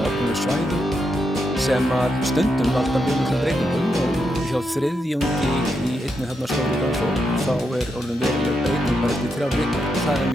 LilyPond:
<<
  \new Staff \with { instrumentName = "Electric slide guitar" } { \time 4/4 \key c \major \tempo 4 = 139 g'8 r4 g'8 f'8 g'8 g'4 | r2 <bes' g''>8 <bes' g''>8 <bes' g''>8 <bes' d''>8 | c''8 g'8 f'8 e'2 r8 | r1 |
r1 | r1 | }
  \new Staff \with { instrumentName = "Tonewheel organ" } { \time 4/4 \key c \major r1 | r1 | r1 | r1 |
r1 | \tuplet 3/2 { <c' ees' aes' c''>8 <b d' g' b'>4~ } <b d' g' b'>2. | }
  \new Staff \with { instrumentName = "Overdriven electric guitar" } { \clef bass \time 4/4 \key c \major <g, d g>2.~ <g, d g>8 <c g c'>8~ | <c g c'>2.~ <c g c'>8 r8 | <f, c f>2 r2 | <g, d g>8 <bes, f bes>8 <g, d>8 r4. <d a d'>4 |
<g, d g>8 <bes, f bes>8 <g, d>8 r4. <d a d'>4 | <g, d g>8 <bes, f bes>8 <g, d>8 r8 <bes, f bes>8 <g, d g>8 <bes, f bes>8 <g, d g>8 | }
  \new Staff \with { instrumentName = "Fingered electric bass" } { \clef bass \time 4/4 \key c \major g,,4 g,,4 g,,4 g,,8 c,8 | c,8 c,8 c,8 c,8 c,8 c,8 c,8 c,8 | f,,4 b,,4 r2 | g,,8 bes,,8 g,,8 r4. d,4 |
g,,8 bes,,8 g,,8 r4. d,4 | g,,8 bes,,8 g,,8 r8 bes,,8 g,,8 bes,,8 g,,8 | }
  \new DrumStaff \with { instrumentName = "Drums" } \drummode { \time 4/4 <hh bd>8 hh8 <hh sn>8 <hh bd>8 <hh bd>8 <hh bd>8 <hh sn>8 <hh bd>8 | hh8 hh8 <hh sn>8 <hh bd>8 <hh bd>8 <hh bd>8 <hh sn>8 hh8 | <hh bd>8 hh8 <hh sn>8 <hh bd>8 <cymc bd>4 r4 | <cymc bd>8 <bd cymr>8 <cymr sn>8 cymr16 sn16 <bd cymr>8 cymr8 <cymr sn>8 cymr8 |
<bd cymr>8 <bd cymr>8 <cymr sn>8 cymr16 sn16 <bd cymr>8 cymr8 <cymr sn>8 cymr8 | <bd cymr>8 <bd cymr>8 <cymr sn>8 cymr8 <bd cymr>8 <bd cymr>8 <cymr sn>8 <bd cymr>8 | }
>>